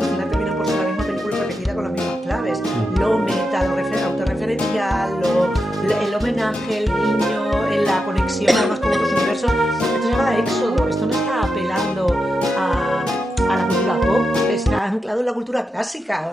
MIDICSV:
0, 0, Header, 1, 6, 480
1, 0, Start_track
1, 0, Key_signature, -4, "major"
1, 0, Tempo, 654308
1, 239, Time_signature, 2, 2, 24, 8
1, 5038, Key_signature, -5, "major"
1, 5519, Tempo, 648649
1, 10896, End_track
2, 0, Start_track
2, 0, Title_t, "Accordion"
2, 0, Program_c, 0, 21
2, 7, Note_on_c, 0, 68, 74
2, 238, Note_on_c, 0, 70, 77
2, 245, Note_off_c, 0, 68, 0
2, 498, Note_off_c, 0, 70, 0
2, 506, Note_on_c, 0, 73, 92
2, 724, Note_on_c, 0, 75, 85
2, 736, Note_off_c, 0, 73, 0
2, 1066, Note_off_c, 0, 75, 0
2, 1712, Note_on_c, 0, 67, 75
2, 1935, Note_off_c, 0, 67, 0
2, 1947, Note_on_c, 0, 68, 67
2, 2171, Note_on_c, 0, 70, 86
2, 2179, Note_off_c, 0, 68, 0
2, 2415, Note_on_c, 0, 72, 85
2, 2427, Note_off_c, 0, 70, 0
2, 2629, Note_off_c, 0, 72, 0
2, 2638, Note_on_c, 0, 73, 81
2, 2979, Note_off_c, 0, 73, 0
2, 3602, Note_on_c, 0, 65, 75
2, 3856, Note_off_c, 0, 65, 0
2, 3857, Note_on_c, 0, 68, 79
2, 3958, Note_off_c, 0, 68, 0
2, 3971, Note_on_c, 0, 70, 85
2, 4081, Note_on_c, 0, 68, 83
2, 4083, Note_off_c, 0, 70, 0
2, 4528, Note_off_c, 0, 68, 0
2, 5045, Note_on_c, 0, 70, 101
2, 5287, Note_on_c, 0, 72, 85
2, 5301, Note_off_c, 0, 70, 0
2, 5461, Note_on_c, 0, 75, 71
2, 5474, Note_off_c, 0, 72, 0
2, 5512, Note_on_c, 0, 73, 104
2, 5515, Note_off_c, 0, 75, 0
2, 5750, Note_off_c, 0, 73, 0
2, 5759, Note_on_c, 0, 68, 79
2, 5991, Note_on_c, 0, 70, 96
2, 6002, Note_off_c, 0, 68, 0
2, 6106, Note_off_c, 0, 70, 0
2, 6249, Note_on_c, 0, 72, 83
2, 6353, Note_off_c, 0, 72, 0
2, 6476, Note_on_c, 0, 73, 119
2, 6820, Note_off_c, 0, 73, 0
2, 6956, Note_on_c, 0, 70, 109
2, 7192, Note_off_c, 0, 70, 0
2, 7213, Note_on_c, 0, 72, 96
2, 7449, Note_off_c, 0, 72, 0
2, 7452, Note_on_c, 0, 73, 96
2, 7680, Note_off_c, 0, 73, 0
2, 7693, Note_on_c, 0, 68, 80
2, 7926, Note_on_c, 0, 70, 84
2, 7930, Note_off_c, 0, 68, 0
2, 8039, Note_off_c, 0, 70, 0
2, 8184, Note_on_c, 0, 72, 87
2, 8398, Note_off_c, 0, 72, 0
2, 8409, Note_on_c, 0, 72, 98
2, 8751, Note_off_c, 0, 72, 0
2, 8912, Note_on_c, 0, 70, 92
2, 9160, Note_off_c, 0, 70, 0
2, 9162, Note_on_c, 0, 71, 89
2, 9388, Note_off_c, 0, 71, 0
2, 9393, Note_on_c, 0, 73, 94
2, 9615, Note_off_c, 0, 73, 0
2, 9631, Note_on_c, 0, 68, 69
2, 9731, Note_off_c, 0, 68, 0
2, 9849, Note_on_c, 0, 70, 96
2, 10105, Note_off_c, 0, 70, 0
2, 10110, Note_on_c, 0, 72, 88
2, 10323, Note_on_c, 0, 73, 102
2, 10338, Note_off_c, 0, 72, 0
2, 10661, Note_off_c, 0, 73, 0
2, 10807, Note_on_c, 0, 68, 96
2, 10896, Note_off_c, 0, 68, 0
2, 10896, End_track
3, 0, Start_track
3, 0, Title_t, "Steel-string acoustic guitar"
3, 0, Program_c, 1, 25
3, 0, Note_on_c, 1, 58, 51
3, 4, Note_on_c, 1, 61, 53
3, 7, Note_on_c, 1, 65, 48
3, 104, Note_off_c, 1, 58, 0
3, 110, Note_off_c, 1, 61, 0
3, 110, Note_off_c, 1, 65, 0
3, 489, Note_on_c, 1, 58, 64
3, 495, Note_on_c, 1, 67, 74
3, 496, Note_on_c, 1, 63, 51
3, 594, Note_off_c, 1, 58, 0
3, 596, Note_off_c, 1, 63, 0
3, 597, Note_off_c, 1, 67, 0
3, 964, Note_on_c, 1, 58, 57
3, 969, Note_on_c, 1, 63, 55
3, 974, Note_on_c, 1, 67, 47
3, 1073, Note_off_c, 1, 58, 0
3, 1077, Note_off_c, 1, 63, 0
3, 1077, Note_off_c, 1, 67, 0
3, 1448, Note_on_c, 1, 56, 70
3, 1452, Note_on_c, 1, 60, 66
3, 1456, Note_on_c, 1, 65, 79
3, 1557, Note_off_c, 1, 56, 0
3, 1558, Note_off_c, 1, 60, 0
3, 1561, Note_off_c, 1, 65, 0
3, 1937, Note_on_c, 1, 56, 47
3, 1941, Note_on_c, 1, 60, 55
3, 1944, Note_on_c, 1, 65, 54
3, 2042, Note_off_c, 1, 56, 0
3, 2043, Note_off_c, 1, 60, 0
3, 2045, Note_off_c, 1, 65, 0
3, 2408, Note_on_c, 1, 58, 64
3, 2415, Note_on_c, 1, 61, 62
3, 2421, Note_on_c, 1, 65, 59
3, 2516, Note_off_c, 1, 58, 0
3, 2521, Note_off_c, 1, 61, 0
3, 2521, Note_off_c, 1, 65, 0
3, 2883, Note_on_c, 1, 58, 50
3, 2888, Note_on_c, 1, 61, 49
3, 2896, Note_on_c, 1, 65, 61
3, 2992, Note_off_c, 1, 58, 0
3, 2994, Note_off_c, 1, 61, 0
3, 2998, Note_off_c, 1, 65, 0
3, 3366, Note_on_c, 1, 56, 82
3, 3369, Note_on_c, 1, 60, 69
3, 3379, Note_on_c, 1, 63, 91
3, 3471, Note_off_c, 1, 56, 0
3, 3472, Note_off_c, 1, 60, 0
3, 3477, Note_off_c, 1, 63, 0
3, 3840, Note_on_c, 1, 55, 48
3, 3846, Note_on_c, 1, 58, 51
3, 3854, Note_on_c, 1, 63, 55
3, 3946, Note_off_c, 1, 55, 0
3, 3948, Note_off_c, 1, 58, 0
3, 3953, Note_off_c, 1, 63, 0
3, 4316, Note_on_c, 1, 56, 61
3, 4322, Note_on_c, 1, 60, 53
3, 4327, Note_on_c, 1, 63, 67
3, 4424, Note_off_c, 1, 56, 0
3, 4426, Note_off_c, 1, 60, 0
3, 4429, Note_off_c, 1, 63, 0
3, 4797, Note_on_c, 1, 56, 62
3, 4803, Note_on_c, 1, 60, 54
3, 4808, Note_on_c, 1, 63, 66
3, 4905, Note_off_c, 1, 56, 0
3, 4908, Note_off_c, 1, 60, 0
3, 4911, Note_off_c, 1, 63, 0
3, 5277, Note_on_c, 1, 56, 59
3, 5287, Note_on_c, 1, 61, 66
3, 5292, Note_on_c, 1, 65, 61
3, 5387, Note_off_c, 1, 56, 0
3, 5393, Note_off_c, 1, 61, 0
3, 5393, Note_off_c, 1, 65, 0
3, 5761, Note_on_c, 1, 56, 60
3, 5766, Note_on_c, 1, 61, 51
3, 5769, Note_on_c, 1, 65, 59
3, 5870, Note_off_c, 1, 56, 0
3, 5872, Note_off_c, 1, 61, 0
3, 5874, Note_off_c, 1, 65, 0
3, 6247, Note_on_c, 1, 58, 70
3, 6251, Note_on_c, 1, 61, 60
3, 6260, Note_on_c, 1, 66, 83
3, 6354, Note_off_c, 1, 58, 0
3, 6355, Note_off_c, 1, 61, 0
3, 6360, Note_off_c, 1, 66, 0
3, 6728, Note_on_c, 1, 58, 60
3, 6735, Note_on_c, 1, 61, 60
3, 6740, Note_on_c, 1, 66, 62
3, 6835, Note_off_c, 1, 58, 0
3, 6838, Note_off_c, 1, 61, 0
3, 6841, Note_off_c, 1, 66, 0
3, 7203, Note_on_c, 1, 58, 75
3, 7209, Note_on_c, 1, 63, 63
3, 7217, Note_on_c, 1, 66, 76
3, 7311, Note_off_c, 1, 58, 0
3, 7314, Note_off_c, 1, 63, 0
3, 7318, Note_off_c, 1, 66, 0
3, 7689, Note_on_c, 1, 58, 63
3, 7693, Note_on_c, 1, 63, 58
3, 7702, Note_on_c, 1, 66, 67
3, 7794, Note_off_c, 1, 58, 0
3, 7796, Note_off_c, 1, 63, 0
3, 7801, Note_off_c, 1, 66, 0
3, 8182, Note_on_c, 1, 60, 66
3, 8185, Note_on_c, 1, 63, 63
3, 8191, Note_on_c, 1, 68, 75
3, 8282, Note_off_c, 1, 60, 0
3, 8284, Note_off_c, 1, 63, 0
3, 8287, Note_off_c, 1, 68, 0
3, 8653, Note_on_c, 1, 60, 57
3, 8662, Note_on_c, 1, 63, 54
3, 8666, Note_on_c, 1, 68, 65
3, 8761, Note_off_c, 1, 60, 0
3, 8765, Note_off_c, 1, 63, 0
3, 8767, Note_off_c, 1, 68, 0
3, 9138, Note_on_c, 1, 61, 70
3, 9143, Note_on_c, 1, 65, 48
3, 9149, Note_on_c, 1, 68, 73
3, 9244, Note_off_c, 1, 61, 0
3, 9245, Note_off_c, 1, 65, 0
3, 9249, Note_off_c, 1, 68, 0
3, 9620, Note_on_c, 1, 61, 59
3, 9625, Note_on_c, 1, 65, 57
3, 9633, Note_on_c, 1, 68, 72
3, 9723, Note_off_c, 1, 61, 0
3, 9726, Note_off_c, 1, 65, 0
3, 9730, Note_off_c, 1, 68, 0
3, 10090, Note_on_c, 1, 61, 69
3, 10098, Note_on_c, 1, 66, 71
3, 10102, Note_on_c, 1, 70, 74
3, 10196, Note_off_c, 1, 61, 0
3, 10201, Note_off_c, 1, 66, 0
3, 10201, Note_off_c, 1, 70, 0
3, 10566, Note_on_c, 1, 61, 68
3, 10573, Note_on_c, 1, 66, 64
3, 10577, Note_on_c, 1, 70, 58
3, 10672, Note_off_c, 1, 61, 0
3, 10677, Note_off_c, 1, 66, 0
3, 10677, Note_off_c, 1, 70, 0
3, 10896, End_track
4, 0, Start_track
4, 0, Title_t, "Euphonium"
4, 0, Program_c, 2, 58
4, 0, Note_on_c, 2, 61, 90
4, 226, Note_off_c, 2, 61, 0
4, 231, Note_on_c, 2, 63, 95
4, 941, Note_off_c, 2, 63, 0
4, 1210, Note_on_c, 2, 60, 82
4, 1701, Note_on_c, 2, 63, 84
4, 1712, Note_off_c, 2, 60, 0
4, 2119, Note_off_c, 2, 63, 0
4, 2119, Note_on_c, 2, 63, 57
4, 2167, Note_on_c, 2, 61, 95
4, 2178, Note_off_c, 2, 63, 0
4, 3119, Note_on_c, 2, 60, 85
4, 3130, Note_off_c, 2, 61, 0
4, 3592, Note_on_c, 2, 58, 83
4, 3603, Note_off_c, 2, 60, 0
4, 4073, Note_on_c, 2, 56, 72
4, 4084, Note_off_c, 2, 58, 0
4, 4361, Note_off_c, 2, 56, 0
4, 4562, Note_on_c, 2, 60, 74
4, 4793, Note_off_c, 2, 60, 0
4, 4806, Note_on_c, 2, 60, 60
4, 5021, Note_off_c, 2, 60, 0
4, 5037, Note_on_c, 2, 61, 82
4, 6011, Note_on_c, 2, 60, 76
4, 6022, Note_off_c, 2, 61, 0
4, 6969, Note_on_c, 2, 58, 103
4, 6980, Note_off_c, 2, 60, 0
4, 7927, Note_on_c, 2, 63, 89
4, 7938, Note_off_c, 2, 58, 0
4, 8662, Note_off_c, 2, 63, 0
4, 8892, Note_on_c, 2, 61, 103
4, 9378, Note_on_c, 2, 59, 91
4, 9389, Note_off_c, 2, 61, 0
4, 9847, Note_on_c, 2, 58, 99
4, 9858, Note_off_c, 2, 59, 0
4, 10804, Note_on_c, 2, 60, 103
4, 10815, Note_off_c, 2, 58, 0
4, 10896, Note_off_c, 2, 60, 0
4, 10896, End_track
5, 0, Start_track
5, 0, Title_t, "Tuba"
5, 0, Program_c, 3, 58
5, 0, Note_on_c, 3, 41, 81
5, 242, Note_on_c, 3, 39, 92
5, 253, Note_off_c, 3, 41, 0
5, 555, Note_off_c, 3, 39, 0
5, 726, Note_on_c, 3, 31, 75
5, 951, Note_off_c, 3, 31, 0
5, 973, Note_on_c, 3, 29, 73
5, 1212, Note_on_c, 3, 41, 88
5, 1223, Note_off_c, 3, 29, 0
5, 1524, Note_off_c, 3, 41, 0
5, 1695, Note_on_c, 3, 35, 83
5, 2174, Note_on_c, 3, 34, 101
5, 2185, Note_off_c, 3, 35, 0
5, 2483, Note_off_c, 3, 34, 0
5, 2651, Note_on_c, 3, 37, 83
5, 3130, Note_on_c, 3, 39, 97
5, 3141, Note_off_c, 3, 37, 0
5, 3437, Note_off_c, 3, 39, 0
5, 3599, Note_on_c, 3, 39, 83
5, 4075, Note_on_c, 3, 32, 95
5, 4086, Note_off_c, 3, 39, 0
5, 4387, Note_off_c, 3, 32, 0
5, 4555, Note_on_c, 3, 39, 74
5, 4869, Note_off_c, 3, 39, 0
5, 5035, Note_on_c, 3, 37, 95
5, 5349, Note_off_c, 3, 37, 0
5, 5523, Note_on_c, 3, 32, 76
5, 5835, Note_off_c, 3, 32, 0
5, 6004, Note_on_c, 3, 42, 95
5, 6316, Note_off_c, 3, 42, 0
5, 6491, Note_on_c, 3, 40, 90
5, 6801, Note_off_c, 3, 40, 0
5, 6965, Note_on_c, 3, 39, 88
5, 7276, Note_off_c, 3, 39, 0
5, 7447, Note_on_c, 3, 33, 85
5, 7758, Note_off_c, 3, 33, 0
5, 7924, Note_on_c, 3, 32, 91
5, 8238, Note_off_c, 3, 32, 0
5, 8406, Note_on_c, 3, 41, 70
5, 8634, Note_off_c, 3, 41, 0
5, 8655, Note_on_c, 3, 39, 65
5, 8865, Note_off_c, 3, 39, 0
5, 8895, Note_on_c, 3, 37, 82
5, 9206, Note_off_c, 3, 37, 0
5, 9373, Note_on_c, 3, 37, 70
5, 9683, Note_off_c, 3, 37, 0
5, 9851, Note_on_c, 3, 42, 92
5, 10160, Note_off_c, 3, 42, 0
5, 10328, Note_on_c, 3, 39, 88
5, 10636, Note_off_c, 3, 39, 0
5, 10802, Note_on_c, 3, 44, 100
5, 10896, Note_off_c, 3, 44, 0
5, 10896, End_track
6, 0, Start_track
6, 0, Title_t, "Drums"
6, 12, Note_on_c, 9, 38, 64
6, 86, Note_off_c, 9, 38, 0
6, 245, Note_on_c, 9, 36, 76
6, 319, Note_off_c, 9, 36, 0
6, 496, Note_on_c, 9, 38, 75
6, 569, Note_off_c, 9, 38, 0
6, 728, Note_on_c, 9, 36, 56
6, 731, Note_on_c, 9, 38, 35
6, 802, Note_off_c, 9, 36, 0
6, 805, Note_off_c, 9, 38, 0
6, 855, Note_on_c, 9, 38, 37
6, 929, Note_off_c, 9, 38, 0
6, 979, Note_on_c, 9, 38, 57
6, 1052, Note_off_c, 9, 38, 0
6, 1096, Note_on_c, 9, 38, 55
6, 1169, Note_off_c, 9, 38, 0
6, 1212, Note_on_c, 9, 36, 75
6, 1285, Note_off_c, 9, 36, 0
6, 1460, Note_on_c, 9, 38, 66
6, 1533, Note_off_c, 9, 38, 0
6, 1693, Note_on_c, 9, 36, 52
6, 1767, Note_off_c, 9, 36, 0
6, 1943, Note_on_c, 9, 38, 70
6, 2016, Note_off_c, 9, 38, 0
6, 2173, Note_on_c, 9, 36, 83
6, 2247, Note_off_c, 9, 36, 0
6, 2421, Note_on_c, 9, 38, 74
6, 2494, Note_off_c, 9, 38, 0
6, 2649, Note_on_c, 9, 38, 21
6, 2650, Note_on_c, 9, 36, 52
6, 2723, Note_off_c, 9, 36, 0
6, 2723, Note_off_c, 9, 38, 0
6, 2902, Note_on_c, 9, 38, 69
6, 2975, Note_off_c, 9, 38, 0
6, 3130, Note_on_c, 9, 36, 74
6, 3203, Note_off_c, 9, 36, 0
6, 3377, Note_on_c, 9, 38, 74
6, 3451, Note_off_c, 9, 38, 0
6, 3602, Note_on_c, 9, 36, 54
6, 3675, Note_off_c, 9, 36, 0
6, 3841, Note_on_c, 9, 38, 65
6, 3914, Note_off_c, 9, 38, 0
6, 3958, Note_on_c, 9, 38, 21
6, 4031, Note_off_c, 9, 38, 0
6, 4066, Note_on_c, 9, 38, 43
6, 4075, Note_on_c, 9, 36, 83
6, 4140, Note_off_c, 9, 38, 0
6, 4149, Note_off_c, 9, 36, 0
6, 4195, Note_on_c, 9, 38, 40
6, 4268, Note_off_c, 9, 38, 0
6, 4315, Note_on_c, 9, 38, 47
6, 4389, Note_off_c, 9, 38, 0
6, 4426, Note_on_c, 9, 38, 42
6, 4499, Note_off_c, 9, 38, 0
6, 4542, Note_on_c, 9, 38, 47
6, 4552, Note_on_c, 9, 36, 48
6, 4616, Note_off_c, 9, 38, 0
6, 4626, Note_off_c, 9, 36, 0
6, 4673, Note_on_c, 9, 38, 44
6, 4746, Note_off_c, 9, 38, 0
6, 4799, Note_on_c, 9, 38, 52
6, 4872, Note_off_c, 9, 38, 0
6, 4914, Note_on_c, 9, 38, 57
6, 4987, Note_off_c, 9, 38, 0
6, 5037, Note_on_c, 9, 36, 73
6, 5110, Note_off_c, 9, 36, 0
6, 5160, Note_on_c, 9, 38, 28
6, 5233, Note_off_c, 9, 38, 0
6, 5285, Note_on_c, 9, 38, 77
6, 5285, Note_on_c, 9, 44, 38
6, 5359, Note_off_c, 9, 38, 0
6, 5359, Note_off_c, 9, 44, 0
6, 5521, Note_on_c, 9, 36, 58
6, 5595, Note_off_c, 9, 36, 0
6, 5772, Note_on_c, 9, 38, 64
6, 5772, Note_on_c, 9, 44, 39
6, 5846, Note_off_c, 9, 38, 0
6, 5846, Note_off_c, 9, 44, 0
6, 6005, Note_on_c, 9, 36, 83
6, 6079, Note_off_c, 9, 36, 0
6, 6256, Note_on_c, 9, 38, 83
6, 6256, Note_on_c, 9, 44, 47
6, 6330, Note_off_c, 9, 38, 0
6, 6330, Note_off_c, 9, 44, 0
6, 6488, Note_on_c, 9, 36, 51
6, 6562, Note_off_c, 9, 36, 0
6, 6739, Note_on_c, 9, 38, 79
6, 6739, Note_on_c, 9, 44, 41
6, 6813, Note_off_c, 9, 38, 0
6, 6813, Note_off_c, 9, 44, 0
6, 6968, Note_on_c, 9, 36, 81
6, 7042, Note_off_c, 9, 36, 0
6, 7222, Note_on_c, 9, 38, 76
6, 7222, Note_on_c, 9, 44, 45
6, 7296, Note_off_c, 9, 38, 0
6, 7296, Note_off_c, 9, 44, 0
6, 7446, Note_on_c, 9, 36, 58
6, 7451, Note_on_c, 9, 38, 24
6, 7520, Note_off_c, 9, 36, 0
6, 7525, Note_off_c, 9, 38, 0
6, 7703, Note_on_c, 9, 38, 76
6, 7703, Note_on_c, 9, 44, 45
6, 7777, Note_off_c, 9, 38, 0
6, 7777, Note_off_c, 9, 44, 0
6, 7928, Note_on_c, 9, 36, 82
6, 8002, Note_off_c, 9, 36, 0
6, 8053, Note_on_c, 9, 38, 29
6, 8127, Note_off_c, 9, 38, 0
6, 8176, Note_on_c, 9, 38, 77
6, 8176, Note_on_c, 9, 44, 43
6, 8250, Note_off_c, 9, 38, 0
6, 8250, Note_off_c, 9, 44, 0
6, 8409, Note_on_c, 9, 36, 59
6, 8411, Note_on_c, 9, 38, 25
6, 8483, Note_off_c, 9, 36, 0
6, 8485, Note_off_c, 9, 38, 0
6, 8664, Note_on_c, 9, 38, 75
6, 8664, Note_on_c, 9, 44, 39
6, 8738, Note_off_c, 9, 38, 0
6, 8738, Note_off_c, 9, 44, 0
6, 8894, Note_on_c, 9, 36, 79
6, 8968, Note_off_c, 9, 36, 0
6, 9152, Note_on_c, 9, 38, 78
6, 9152, Note_on_c, 9, 44, 42
6, 9226, Note_off_c, 9, 38, 0
6, 9226, Note_off_c, 9, 44, 0
6, 9374, Note_on_c, 9, 36, 64
6, 9448, Note_off_c, 9, 36, 0
6, 9620, Note_on_c, 9, 38, 77
6, 9620, Note_on_c, 9, 44, 41
6, 9694, Note_off_c, 9, 38, 0
6, 9694, Note_off_c, 9, 44, 0
6, 9851, Note_on_c, 9, 36, 76
6, 9925, Note_off_c, 9, 36, 0
6, 9982, Note_on_c, 9, 38, 30
6, 10056, Note_off_c, 9, 38, 0
6, 10100, Note_on_c, 9, 38, 74
6, 10100, Note_on_c, 9, 44, 41
6, 10174, Note_off_c, 9, 38, 0
6, 10174, Note_off_c, 9, 44, 0
6, 10330, Note_on_c, 9, 36, 67
6, 10404, Note_off_c, 9, 36, 0
6, 10574, Note_on_c, 9, 38, 74
6, 10574, Note_on_c, 9, 44, 45
6, 10648, Note_off_c, 9, 38, 0
6, 10648, Note_off_c, 9, 44, 0
6, 10801, Note_on_c, 9, 36, 90
6, 10875, Note_off_c, 9, 36, 0
6, 10896, End_track
0, 0, End_of_file